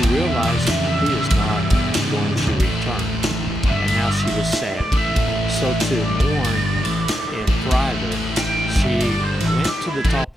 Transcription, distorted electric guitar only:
X:1
M:4/4
L:1/8
Q:"Swing" 1/4=94
K:Am
V:1 name="Distorted electric guitar" clef=bass
[E,,B,,] [E,,B,,] [E,,^C,] [E,,C,] [E,,B,,] [E,,B,,] [E,,C,] [E,,C,] | [A,,E,A,]3 [G,,D,G,]2 [A,,E,] z [A,,E,A,] | [A,,E,A,]3 [G,,D,G,]2 [A,,E,] z [A,,E,A,] | [A,,E,A,]3 [G,,D,G,]2 [A,,E,] z [A,,E,A,] |]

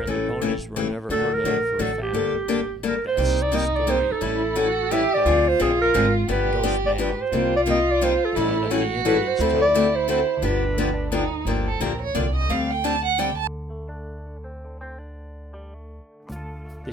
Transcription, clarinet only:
X:1
M:3/4
L:1/8
Q:"Swing" 1/4=174
K:Gm
V:1 name="Clarinet"
A3 z3 | A B3 A G- | G4 B c- | [K:Gphr] c d e d c =A- |
=A4 =e d- | d c A B2 z | =B2 z d B c- | c d e d c =A- |
=A2 z2 =B c- | c d2 c c2 | =B4 z2 | [K:Gm] z6 |
z6 |]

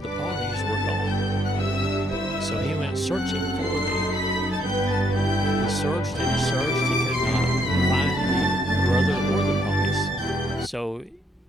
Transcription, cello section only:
X:1
M:3/4
L:1/8
Q:1/4=118
K:G
V:1 name="Cello section" clef=bass
G,,6- | G,,6 | F,,6 | G,,6 |
E,,2 E,,2 E,,2 | F,,2 F,,2 F,,2 | G,,2 G,,2 E,,2 |]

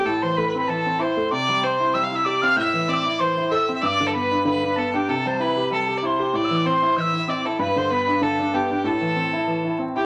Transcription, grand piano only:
X:1
M:4/4
L:1/8
Q:"Swing" 1/4=191
K:Am
V:1 name="Grand piano"
A,, E, A, C E, C E A, | C, G, C E G, E G C | A,, E, C E E, E A C | G,, D, B, D D, D B, D |
C, G, E G G, G E G | A,, E, C E E, E C E | G,, D, B, D D, D B, D | A,, E, C E E, E C E |]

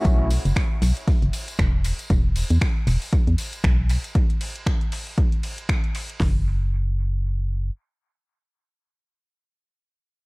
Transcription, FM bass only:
X:1
M:4/4
L:1/16
Q:"Swing 16ths" 1/4=117
K:Emix
V:1 name="FM bass" clef=bass
B,,,3 F,,, z2 B,,, z2 F,,, z2 E,,,3 z | E,,,3 E,, z2 E,,, z2 E,, z2 B,,,3 z | z16 | F,,,12 z4 |
z16 |]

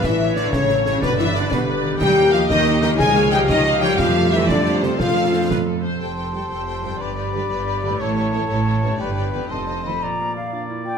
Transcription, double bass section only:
X:1
M:6/8
L:1/8
Q:3/8=121
K:Flyd
V:1 name="Double bass section" clef=bass
A,,,3 A,,,3 | G,,,3 G,,,3 | _E,,6 | _D,,6 |
F,,6- | F,,4- F,, z | F,,,3 F,,,3 | G,,,3 G,,,3 |
A,,,3 A,,,3 | G,,,3 F,,,3 | [K:Bblyd] z6 |]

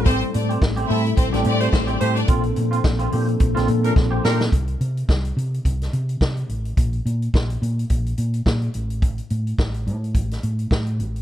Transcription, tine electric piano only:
X:1
M:4/4
L:1/16
Q:"Swing 16ths" 1/4=107
K:Gdor
V:1 name="Tine electric piano"
[G,A,CEA]4 z2 [G,A,CEA]2 z [G,A,CEA]4- [G,A,CEA] z2 | [F,B,CDA]4 z2 [F,B,CDA]2 z [F,B,CDA]4- [F,B,CDA] z2 | z16 | z16 |
z16 |]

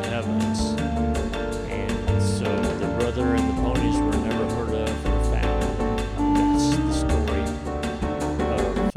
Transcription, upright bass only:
X:1
M:4/4
L:1/8
Q:1/4=162
K:Gm
V:1 name="Upright bass" clef=bass
G,,3 D,,3 G,,,2- | G,,,3 G,,3 D,,2- | D,,3 A,,,3 D,,2- | D,,3 A,,,3 G,,,2- |
G,,,3 C,,3 D,,2- | D,,3 D,,3 G,,,2 |]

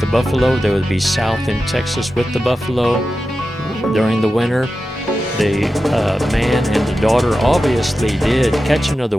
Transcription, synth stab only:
X:1
M:4/4
L:1/16
Q:"Swing 16ths" 1/4=134
K:F#m
V:1 name="Synth stab"
z2 [A,CFA]12- [A,CFA]2- | [A,CFA]8- [A,CFA]2 [A,CFA] z4 z | z2 [A,CFA]8- [A,CFA]3 [A,CFA] z2 | z8 z2 [A,CFA] z4 z |
z2 [A,CFA]12- [A,CFA]2 |]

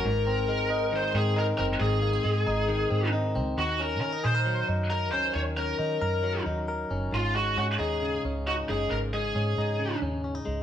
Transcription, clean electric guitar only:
X:1
M:4/4
L:1/16
Q:1/4=135
K:Abmix
V:1 name="Clean electric guitar"
A,,2 C2 A,2 E2 E,2 C2 E2 C2 | A,,2 B, C A,2 E2 E,2 C2 E2 C2 | E,2 D2 D E A B G,2 E2 B2 D2 | E,2 D2 E2 B2 G,2 E2 B2 D2 |
A,,2 A,2 D2 E2 D,2 D2 E2 A,2 | A,,2 A,2 D2 E2 D,2 D2 D E A,2 |]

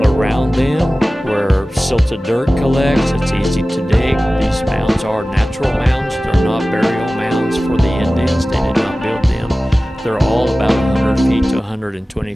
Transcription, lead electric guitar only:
X:1
M:4/4
L:1/16
Q:"Swing 16ths" 1/4=62
K:F
V:1 name="Lead electric guitar"
z4 D D z6 C C z2 | C3 z4 D G2 z G4 z | z4 D D z6 C C z2 |]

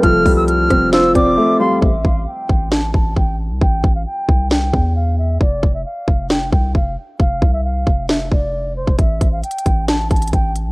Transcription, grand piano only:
X:1
M:4/4
L:1/8
Q:1/4=134
K:Am
V:1 name="Grand piano"
[F,G,A,CF] G,2 C F C A, G, | z8 | z8 | z8 |
z8 | z8 |]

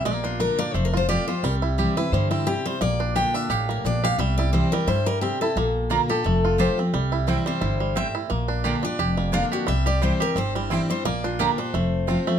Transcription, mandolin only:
X:1
M:4/4
L:1/16
Q:"Swing" 1/4=175
K:Cmix
V:1 name="Mandolin"
z16 | z16 | z16 | z16 |
z4 [B,Fdb] z6 z [CFca] z3 | z4 [CEcg] z6 z [CEcg] z3 | z4 [B,Fdb] z6 z [B,Fdb] z3 | z4 [CEcg] z6 z [CEcg] z3 |
z4 [B,Fdb] z6 z [CFca] z3 |]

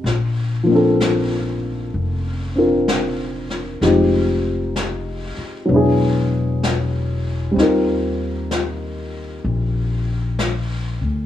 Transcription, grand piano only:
X:1
M:4/4
L:1/8
Q:"Swing" 1/4=64
K:Bb
V:1 name="Grand piano"
z [F,B,CDA]4 [CDFB]3 | [F,_A,CEG]4 [^F,=B,D=E^G]4 | [G,CEFB]8 |]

